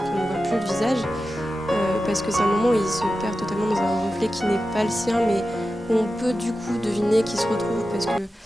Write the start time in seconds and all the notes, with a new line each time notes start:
Already playing: C#2 F3 A#4 F5
0.00 C#3 G#5
0.17 F#5
0.34 F3 F5
0.51 D#5
0.69 C#3 C#5
1.03 D#2
1.37 D#3
1.68 F#3 C#5
2.04 D#3
2.34 F#5 C#6
2.38 F#3
2.71 D#3
3.01 A#5
3.06 F#3
3.41 D#3
3.72 A#5
3.76 F#2 F5
4.12 F3
4.41 F#5
4.46 A#3
4.80 F3
5.13 A#3 A#4 F5
5.54 F3
5.91 A#3
6.30 F3
6.67 A#2
6.83 F3
7.02 C#4
7.19 F3
7.37 G#3 A#4 C#5 A#5
7.55 F3
7.74 G#3
7.92 F3
8.07 A#2 G#4 C#5 F5 G#5